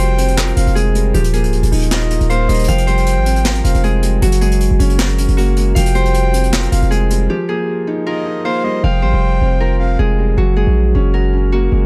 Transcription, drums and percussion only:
0.18 closed hi-hat medium
0.28 closed hi-hat medium
0.37 snare loud
0.37 clap medium
0.47 closed hi-hat soft
0.57 closed hi-hat medium
0.67 closed hi-hat medium
0.76 closed hi-hat medium
0.95 closed hi-hat medium
1.14 closed hi-hat medium
1.24 closed hi-hat medium
1.33 closed hi-hat medium
1.44 closed hi-hat medium
1.53 closed hi-hat soft
1.63 closed hi-hat medium
1.72 open hi-hat medium
1.82 closed hi-hat medium
1.91 snare loud
1.91 clap medium
2.01 closed hi-hat soft
2.10 closed hi-hat medium
2.20 closed hi-hat medium
2.30 closed hi-hat medium
2.49 closed hi-hat medium
2.54 closed hi-hat medium
2.59 closed hi-hat medium
2.63 closed hi-hat medium
2.68 closed hi-hat medium
2.78 closed hi-hat medium
2.87 closed hi-hat medium
2.97 closed hi-hat medium
3.06 closed hi-hat medium
3.26 closed hi-hat medium
3.36 closed hi-hat medium
3.45 snare loud
3.45 clap medium
3.55 closed hi-hat soft
3.64 closed hi-hat medium
3.74 closed hi-hat medium
3.83 closed hi-hat medium
4.02 closed hi-hat medium
4.22 closed hi-hat medium
4.32 closed hi-hat medium
4.41 closed hi-hat medium
4.51 closed hi-hat medium
4.60 closed hi-hat medium
4.80 closed hi-hat medium
4.90 closed hi-hat medium
4.99 snare loud
4.99 clap medium
5.09 closed hi-hat soft
5.18 closed hi-hat medium
5.28 closed hi-hat medium
5.37 closed hi-hat medium
5.56 closed hi-hat medium
5.76 closed hi-hat medium
5.86 closed hi-hat medium
5.95 closed hi-hat medium
6.05 closed hi-hat medium
6.14 closed hi-hat medium
6.34 closed hi-hat medium
6.43 closed hi-hat medium
6.53 snare loud
6.53 clap medium
6.62 closed hi-hat soft
6.72 closed hi-hat medium
6.82 closed hi-hat medium
6.91 closed hi-hat medium
7.10 closed hi-hat medium

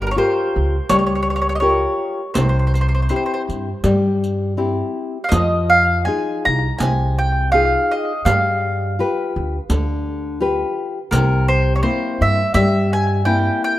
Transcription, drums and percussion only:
0.89 riq medium
2.35 riq medium
2.75 riq soft
3.09 riq soft
3.50 riq soft
3.84 riq medium
4.24 riq soft
5.32 riq medium
6.80 riq medium
8.26 riq medium
9.70 riq medium
11.12 riq medium
12.54 riq medium

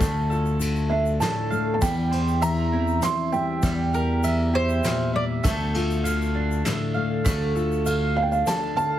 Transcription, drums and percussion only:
0.00 kick medium
0.00 ride medium
0.00 shaker medium
0.31 shaker soft
0.46 shaker soft
0.61 ride medium
0.61 shaker medium
0.76 shaker soft
1.06 shaker soft
1.21 snare medium
1.21 ride soft
1.21 shaker medium
1.52 shaker soft
1.82 kick loud
1.82 ride medium
1.82 shaker medium
2.12 ride medium
2.12 shaker soft
2.28 shaker soft
2.42 ride medium
2.42 shaker medium
2.88 shaker soft
3.02 snare medium
3.02 ride soft
3.02 shaker medium
3.33 shaker soft
3.62 kick loud
3.62 ride medium
3.62 shaker medium
3.94 shaker soft
4.24 ride medium
4.24 shaker medium
4.69 shaker soft
4.84 snare medium
4.84 ride soft
4.84 shaker medium
5.44 kick loud
5.44 ride medium
5.44 shaker medium
5.74 ride medium
5.74 shaker soft
5.90 shaker soft
6.05 ride medium
6.05 shaker medium
6.22 shaker soft
6.51 shaker soft
6.65 snare medium
6.65 ride soft
6.65 shaker medium
7.26 kick medium
7.26 ride medium
7.26 shaker loud
7.56 shaker soft
7.72 shaker soft
7.86 ride medium
7.86 shaker loud
8.32 shaker soft
8.47 snare medium
8.47 ride soft
8.47 shaker medium
8.78 shaker soft

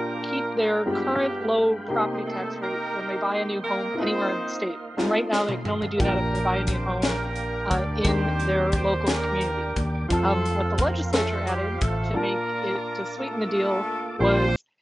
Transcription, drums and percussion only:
4.98 snare soft
5.33 snare medium
5.49 mid tom medium
5.65 floor tom medium
5.82 floor tom medium
6.00 kick medium
6.00 closed hi-hat medium
6.35 closed hi-hat soft
6.67 kick medium
6.67 closed hi-hat medium
7.02 snare loud
7.02 closed hi-hat medium
7.36 closed hi-hat soft
7.71 kick medium
7.71 closed hi-hat soft
8.04 kick medium
8.04 closed hi-hat medium
8.40 closed hi-hat soft
8.72 kick medium
8.72 closed hi-hat medium
9.07 snare loud
9.07 closed hi-hat medium
9.41 closed hi-hat soft
9.76 kick medium
9.76 closed hi-hat soft
10.10 kick medium
10.10 closed hi-hat medium
10.45 closed hi-hat soft
10.78 kick medium
10.78 closed hi-hat medium
11.13 snare loud
11.13 closed hi-hat medium
11.47 closed hi-hat soft
11.81 kick medium
11.81 closed hi-hat medium

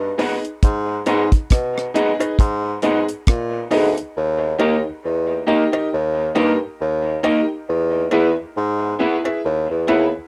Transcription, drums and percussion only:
0.19 open hi-hat medium
0.19 cowbell medium
0.45 closed hi-hat medium
0.63 kick loud
0.63 closed hi-hat loud
1.06 closed hi-hat medium
1.06 cowbell medium
1.32 kick medium
1.32 closed hi-hat medium
1.50 kick loud
1.50 cross-stick loud
1.50 closed hi-hat medium
1.78 cross-stick medium
1.96 closed hi-hat medium
2.20 closed hi-hat medium
2.20 cowbell medium
2.39 kick loud
2.39 closed hi-hat medium
2.82 closed hi-hat medium
2.82 cowbell medium
3.08 closed hi-hat medium
3.27 kick loud
3.27 cross-stick loud
3.27 closed hi-hat medium
3.71 open hi-hat medium
3.71 cowbell medium
3.98 closed hi-hat medium
4.60 cowbell medium
5.73 cowbell medium
6.36 cowbell medium
7.24 cowbell medium
8.11 cowbell medium
9.25 cowbell medium
9.88 cowbell medium

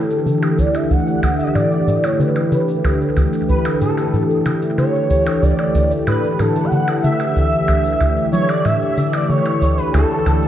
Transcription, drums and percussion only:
0.10 shaker soft
0.26 shaker soft
0.43 percussion blips medium
0.43 shaker soft
0.58 shaker medium
0.75 percussion blips soft
0.75 shaker soft
0.91 shaker soft
1.07 shaker soft
1.23 percussion blips medium
1.23 shaker medium
1.39 shaker soft
1.55 percussion blips soft
1.55 shaker soft
1.72 shaker soft
1.88 shaker medium
2.04 percussion blips medium
2.04 shaker soft
2.20 shaker medium
2.36 percussion blips soft
2.36 shaker soft
2.52 shaker medium
2.68 shaker soft
2.85 percussion blips medium
2.85 shaker soft
3.01 shaker soft
3.17 percussion blips soft
3.17 shaker medium
3.33 shaker medium
3.49 shaker medium
3.65 percussion blips medium
3.65 shaker soft
3.81 shaker medium
3.97 percussion blips soft
3.97 shaker medium
4.14 shaker medium
4.30 shaker soft
4.46 percussion blips medium
4.46 shaker medium
4.62 shaker medium
4.78 percussion blips soft
4.78 shaker medium
4.94 shaker soft
5.10 shaker medium
5.27 percussion blips medium
5.27 shaker soft
5.43 shaker soft
5.59 percussion blips soft
5.59 shaker soft
5.75 shaker medium
5.91 shaker medium
6.07 percussion blips medium
6.07 shaker medium
6.23 shaker soft
6.39 percussion blips soft
6.39 shaker medium
6.56 shaker medium
6.72 shaker medium
6.88 percussion blips medium
6.88 shaker soft
7.04 shaker medium
7.20 percussion blips soft
7.20 shaker soft
7.36 shaker medium
7.52 shaker soft
7.68 percussion blips medium
7.68 shaker medium
7.84 shaker soft
8.01 percussion blips soft
8.01 shaker soft
8.17 shaker soft
8.33 shaker medium
8.49 percussion blips medium
8.49 shaker soft
8.65 percussion blips soft
8.65 shaker soft
8.81 shaker soft
8.97 shaker medium
9.13 percussion blips medium
9.13 shaker soft
9.30 shaker medium
9.46 percussion blips soft
9.46 shaker soft
9.62 shaker medium
9.78 shaker soft
9.94 percussion blips medium
9.94 shaker medium
10.10 shaker soft
10.26 percussion blips soft
10.26 shaker medium
10.42 shaker soft

